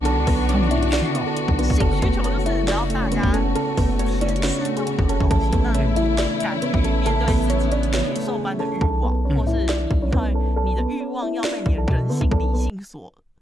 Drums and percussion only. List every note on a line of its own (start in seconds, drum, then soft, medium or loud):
0.05 closed hi-hat medium
0.27 kick medium
0.27 open hi-hat medium
0.49 closed hi-hat medium
0.71 closed hi-hat medium
0.83 closed hi-hat soft
0.93 snare loud
0.93 closed hi-hat medium
1.15 closed hi-hat medium
1.37 closed hi-hat medium
1.48 kick medium
1.59 closed hi-hat medium
1.70 kick medium
1.80 kick loud
1.80 closed hi-hat medium
2.02 kick medium
2.02 closed hi-hat medium
2.24 closed hi-hat medium
2.46 closed hi-hat medium
2.68 snare loud
2.68 closed hi-hat medium
2.90 closed hi-hat medium
3.12 closed hi-hat medium
3.23 kick medium
3.34 closed hi-hat medium
3.56 closed hi-hat medium
3.77 kick medium
3.77 open hi-hat medium
3.99 closed hi-hat medium
4.21 closed hi-hat medium
4.29 closed hi-hat medium
4.36 closed hi-hat soft
4.43 snare loud
4.43 closed hi-hat medium
4.65 closed hi-hat medium
4.77 closed hi-hat soft
4.87 closed hi-hat medium
4.99 kick medium
5.09 closed hi-hat medium
5.20 kick medium
5.31 kick loud
5.31 closed hi-hat medium
5.53 kick medium
5.53 closed hi-hat medium
5.75 closed hi-hat medium
5.96 closed hi-hat medium
6.18 snare loud
6.18 closed hi-hat medium
6.40 closed hi-hat medium
6.62 closed hi-hat medium
6.74 kick medium
6.84 closed hi-hat medium
7.06 closed hi-hat medium
7.28 kick medium
7.28 open hi-hat medium
7.50 closed hi-hat medium
7.72 closed hi-hat medium
7.83 closed hi-hat soft
7.94 snare loud
7.94 closed hi-hat medium
8.16 closed hi-hat medium
8.81 kick loud
9.69 snare loud
9.91 kick medium
10.13 kick loud
11.44 snare loud
11.66 kick loud
11.88 kick loud
12.21 kick medium
12.31 kick loud